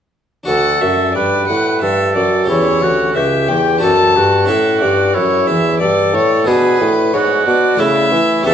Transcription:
0.43 bassoon D2, harpsichord D4 F#4 A4, oboe A4, violin F#5
0.48 harpsichord D2
0.81 bassoon F#2, harpsichord F#2, violin E5
1.15 bassoon G2, harpsichord G2, oboe B4, violin D5
1.48 bassoon A2, harpsichord A2, violin F#5
1.82 harpsichord G2, bassoon G2, oboe A4, violin E5
2.15 harpsichord F#2, bassoon F#2, violin D5
2.44 harpsichord C#4 G4
2.48 harpsichord E2, bassoon E2, oboe E4, violin C#5
2.81 harpsichord D2, bassoon D2, oboe F#4
3.15 harpsichord C#2, bassoon C#2, oboe G4, violin E5
3.49 harpsichord E2, bassoon E2, violin G5
3.78 harpsichord D4 F#4 A4, violin A5
3.82 harpsichord F#2, bassoon F#2, oboe A4
4.16 harpsichord G2, bassoon G2, oboe F#4
4.45 harpsichord C#4 E4 A4, violin E5
4.49 harpsichord A2, bassoon A2
4.81 bassoon G2, harpsichord G2, violin D5
5.14 bassoon F#2, harpsichord F#2, oboe E4, violin C#5
5.47 bassoon E2, harpsichord E2, violin E5
5.80 bassoon G2, harpsichord G2, oboe A4, violin D5
6.14 bassoon A2, harpsichord A2, violin C#5
6.44 bassoon B2, harpsichord B3 D4 G#4, oboe G#4, violin B4
6.49 harpsichord B2
6.80 bassoon A2, harpsichord A2
7.14 bassoon G#2, harpsichord G#2, oboe F#4, violin C#5
7.47 bassoon B2, harpsichord B2, violin D5
7.75 harpsichord A3 E4 A4
7.79 bassoon C#3, harpsichord C#3, oboe E4, violin E5
8.12 bassoon E3, harpsichord E3
8.42 harpsichord C#4 G4 B4
8.46 bassoon E2, harpsichord E2, oboe A4, violin E5

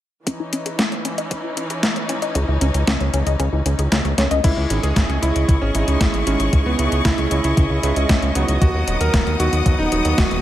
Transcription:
0.27 string section E3 C#4 D#4, synth arpeggio sound C#4, kick, closed hi-hat
0.40 synth arpeggio sound E4
0.53 synth arpeggio sound C#4, closed hi-hat
0.66 synth arpeggio sound G#4, closed hi-hat
0.79 synth arpeggio sound C#4, kick, snare, closed hi-hat
0.92 synth arpeggio sound C#5, closed hi-hat
1.05 synth arpeggio sound C#4, closed hi-hat
1.18 synth arpeggio sound D#5, closed hi-hat
1.31 synth arpeggio sound C#4, kick, closed hi-hat
1.44 synth arpeggio sound E4
1.57 synth arpeggio sound C#4, closed hi-hat
1.70 synth arpeggio sound G#4, closed hi-hat
1.83 synth arpeggio sound C#4, kick, snare, closed hi-hat
1.96 synth arpeggio sound C#5, closed hi-hat
2.09 synth arpeggio sound C#4, closed hi-hat
2.22 synth arpeggio sound D#5, closed hi-hat
2.35 analog synth bass C#2, synth arpeggio sound C#4, kick, closed hi-hat
2.48 analog synth bass C#2, synth arpeggio sound E4
2.61 analog synth bass C#2, synth arpeggio sound C#4, closed hi-hat
2.74 analog synth bass C#2, synth arpeggio sound G#4, closed hi-hat
2.87 analog synth bass C#2, synth arpeggio sound C#4, kick, snare, closed hi-hat
3.00 analog synth bass C#2, synth arpeggio sound C#5, closed hi-hat
3.14 analog synth bass C#2, synth arpeggio sound C#4, closed hi-hat
3.27 analog synth bass C#2, synth arpeggio sound D#5, closed hi-hat
3.40 analog synth bass C#2, synth arpeggio sound C#4, kick, closed hi-hat
3.53 analog synth bass C#2, synth arpeggio sound E4
3.66 analog synth bass C#2, synth arpeggio sound C#4, closed hi-hat
3.79 analog synth bass C#2, synth arpeggio sound G#4, closed hi-hat
3.92 analog synth bass C#2, synth arpeggio sound C#4, kick, snare, closed hi-hat
4.05 analog synth bass C#2, synth arpeggio sound C#5, closed hi-hat
4.18 analog synth bass C#2, synth arpeggio sound C#4, snare, closed hi-hat
4.31 analog synth bass C#2, synth arpeggio sound D#5, closed hi-hat
4.44 analog synth bass C#2, electric grand piano E4, string section G#4 D#5 C#6, kick, closed hi-hat, crash
4.57 analog synth bass C#2
4.70 analog synth bass G#1, electric grand piano G#3 C#4 D#4 E4, closed hi-hat
4.83 analog synth bass C#2, electric grand piano G#4, closed hi-hat
4.96 analog synth bass G#1, kick, snare, closed hi-hat
5.09 analog synth bass C#2, closed hi-hat
5.22 analog synth bass C#2, electric grand piano G#3 C#4 E4 D#5, closed hi-hat
5.36 analog synth bass C#2, closed hi-hat
5.48 analog synth bass C#2, kick, closed hi-hat
5.62 analog synth bass G#1, electric grand piano C#4
5.75 analog synth bass G#1, electric grand piano G#3 C#4 D#4 E4, closed hi-hat
5.88 analog synth bass C#2, electric grand piano G#3 C#4 D#4 E4, closed hi-hat
6.01 analog synth bass G#1, electric grand piano E4, kick, snare, closed hi-hat
6.14 analog synth bass G#1, closed hi-hat
6.27 analog synth bass G#1, electric grand piano G#3 C#4 D#4 E4, closed hi-hat
6.40 analog synth bass G#1, closed hi-hat
6.53 analog synth bass C#2, kick, closed hi-hat
6.66 analog synth bass C#2, electric grand piano B3
6.79 analog synth bass C#2, electric grand piano G#3 C#4 D#4 E4, closed hi-hat
6.92 analog synth bass C#2, closed hi-hat
7.05 analog synth bass C#2, electric grand piano E4, kick, snare, closed hi-hat
7.18 analog synth bass C#2, closed hi-hat
7.31 analog synth bass C#2, electric grand piano G#3 C#4 E4 D#5, closed hi-hat
7.44 analog synth bass C#2, electric grand piano E4, closed hi-hat
7.57 analog synth bass C#2, kick, closed hi-hat
7.70 analog synth bass C#2
7.83 analog synth bass C#2, electric grand piano G#3 C#4 D#4 E4, closed hi-hat
7.96 analog synth bass C#2, electric grand piano G#3 C#4 E4 D#5, closed hi-hat
8.09 analog synth bass C#2, kick, snare, closed hi-hat
8.22 analog synth bass C#2, closed hi-hat
8.35 analog synth bass C#2, electric grand piano F#3 B3 D#4 F#4, closed hi-hat
8.48 analog synth bass C#2, closed hi-hat
8.61 analog synth bass D#2, string section B3 F#5 D#6, electric grand piano F#4, kick, closed hi-hat
8.75 analog synth bass D#2
8.88 analog synth bass D#1, electric grand piano F#3 B3 D#4 F#4, closed hi-hat
9.01 analog synth bass D#2, electric grand piano A#4, closed hi-hat
9.14 analog synth bass D#1, kick, snare, closed hi-hat
9.27 analog synth bass D#2, closed hi-hat
9.40 analog synth bass D#2, electric grand piano F#3 B3 D#4 F#4, closed hi-hat
9.53 analog synth bass D#2, closed hi-hat
9.66 analog synth bass D#2, kick, closed hi-hat
9.79 analog synth bass D#1, electric grand piano D#4
9.92 analog synth bass D#1, electric grand piano F#3 B3 D#4 F#4, closed hi-hat
10.05 analog synth bass D#2, electric grand piano F#3 B3 D#4 F#4, closed hi-hat
10.18 analog synth bass D#1, electric grand piano F#4, kick, snare, closed hi-hat
10.31 analog synth bass D#1, closed hi-hat

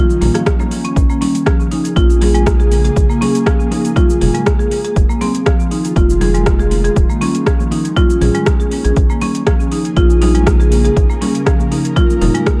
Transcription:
Already playing: ambient pad D#3 C#4
0.09 muted conga, cabasa
0.21 analog synth bass A#1, marimba A#3, mid tom, open hi-hat, low conga, cabasa
0.35 marimba F3, cross-stick, closed hi-hat, high conga, cabasa
0.46 kick, cross-stick, closed hi-hat, cabasa
0.59 marimba A#3, muted conga, low conga, cabasa
0.71 open hi-hat, high conga, cabasa
0.85 marimba C#4, closed hi-hat, cabasa
0.96 analog synth bass A#1, ambient pad C#3 A#3 G#4, kick, closed hi-hat, muted conga, cabasa
1.10 marimba A#3, cabasa
1.21 marimba C#4, open hi-hat, low conga, cabasa
1.35 closed hi-hat, muted conga, cabasa
1.46 marimba F3, kick, cross-stick, closed hi-hat, cabasa
1.60 cabasa
1.71 marimba D#4, open hi-hat, muted conga, cabasa
1.85 closed hi-hat, cabasa
1.96 analog synth bass A#1, marimba F4, kick, closed hi-hat, high conga, cabasa
2.10 muted conga, cabasa
2.21 marimba G#4, open hi-hat, low conga, cabasa
2.35 marimba G#3, closed hi-hat, cabasa
2.46 kick, cross-stick, closed hi-hat, high conga, cabasa
2.60 marimba G#4, muted conga, cabasa
2.72 open hi-hat, high conga, cabasa
2.85 marimba G#4, closed hi-hat, cabasa
2.96 analog synth bass A#1, kick, closed hi-hat, muted conga, cabasa
3.10 marimba A#3, cabasa
3.21 marimba C#4, open hi-hat, low conga, cabasa
3.35 closed hi-hat, muted conga, cabasa
3.46 marimba F3, kick, cross-stick, closed hi-hat, cabasa
3.60 high conga, cabasa
3.71 marimba D#4, open hi-hat, muted conga, high conga, cabasa
3.85 closed hi-hat, cabasa
3.96 marimba F4, kick, closed hi-hat, high conga, low conga, cabasa
4.10 muted conga, cabasa
4.21 analog synth bass F1, marimba G#4, mid tom, open hi-hat, low conga, cabasa
4.34 marimba G#3, closed hi-hat, cabasa
4.46 kick, cross-stick, closed hi-hat, cabasa
4.59 marimba G#4, muted conga, cabasa
4.71 open hi-hat, high conga, cabasa
4.84 marimba G#4, closed hi-hat, cabasa
4.96 analog synth bass F1, ambient pad D#3 G#3 F4, kick, closed hi-hat, muted conga, cabasa
5.09 marimba A#3, cabasa
5.21 marimba C4, open hi-hat, low conga, cabasa
5.35 closed hi-hat, muted conga, cabasa
5.46 marimba F3, kick, cross-stick, closed hi-hat, cabasa
5.60 cabasa
5.71 marimba D#4, open hi-hat, muted conga, cabasa
5.85 closed hi-hat, cabasa
5.96 analog synth bass F1, marimba F4, kick, closed hi-hat, high conga, cabasa
6.10 muted conga, cabasa
6.21 marimba G#4, open hi-hat, low conga, cabasa
6.34 marimba G#3, closed hi-hat, cabasa
6.46 kick, cross-stick, closed hi-hat, high conga, cabasa
6.59 marimba G#4, muted conga, cabasa
6.71 open hi-hat, high conga, cabasa
6.84 marimba G#4, closed hi-hat, cabasa
6.96 analog synth bass D#1, ambient pad C#4, kick, closed hi-hat, muted conga, cabasa
7.10 marimba A#3, cabasa
7.21 marimba C#4, open hi-hat, low conga, cabasa
7.35 closed hi-hat, muted conga, cabasa
7.46 marimba F3, kick, cross-stick, closed hi-hat, cabasa
7.60 high conga, cabasa
7.71 marimba D#4, open hi-hat, muted conga, high conga, cabasa
7.85 closed hi-hat, cabasa
7.96 marimba F4, kick, closed hi-hat, high conga, low conga, cabasa
8.10 muted conga, cabasa
8.21 analog synth bass A#1, marimba G#4, mid tom, open hi-hat, low conga, cabasa
8.35 marimba G#3, closed hi-hat, cabasa
8.46 kick, cross-stick, closed hi-hat, cabasa
8.60 marimba G#4, muted conga, cabasa
8.71 open hi-hat, high conga, cabasa
8.85 analog synth bass A#1, marimba G#4, closed hi-hat, cabasa
8.96 analog synth bass A#1, ambient pad C#3 A#3 G#4, kick, closed hi-hat, muted conga, cabasa
9.10 marimba A#3, cabasa
9.21 marimba C#4, open hi-hat, low conga, cabasa
9.35 closed hi-hat, muted conga, cabasa
9.47 marimba F3, kick, cross-stick, closed hi-hat, cabasa
9.60 cabasa
9.72 marimba D#4, open hi-hat, muted conga, cabasa
9.85 closed hi-hat, cabasa
9.97 analog synth bass A#1, marimba F4, kick, closed hi-hat, high conga, cabasa
10.10 muted conga, cabasa
10.22 marimba D#4, open hi-hat, low conga, cabasa
10.35 marimba G#3, closed hi-hat, cabasa
10.46 kick, cross-stick, closed hi-hat, high conga, cabasa
10.60 marimba G#4, muted conga, cabasa
10.71 open hi-hat, high conga, cabasa
10.85 marimba G#4, closed hi-hat, cabasa
10.97 analog synth bass A#1, ambient pad A#4, kick, closed hi-hat, muted conga, cabasa
11.10 marimba A#3, cabasa
11.21 marimba C#4, open hi-hat, low conga, cabasa
11.35 closed hi-hat, muted conga, cabasa
11.46 marimba F3, kick, cross-stick, closed hi-hat, cabasa
11.60 high conga, cabasa
11.71 marimba D#4, open hi-hat, muted conga, high conga, cabasa
11.85 closed hi-hat, cabasa
11.96 marimba F4, kick, closed hi-hat, high conga, low conga, cabasa
12.10 muted conga, cabasa
12.21 analog synth bass F1, marimba D#4, mid tom, open hi-hat, low conga, cabasa
12.35 marimba G#3, closed hi-hat, cabasa
12.46 kick, cross-stick, closed hi-hat, cabasa

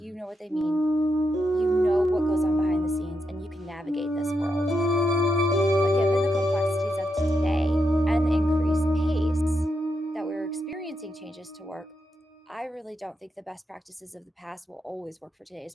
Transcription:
0.50 sub bass D#2, alto flute D#4
1.34 alto flute F#4, kalimba C#5
2.18 alto flute D#4
3.81 sub bass G2, synth texture D5 D6
3.85 alto flute D4
4.68 alto flute F4, kalimba E5
5.52 alto flute G4, kalimba D5
6.35 kalimba D5
7.17 sub bass D#2, alto flute D#4, kalimba D#5

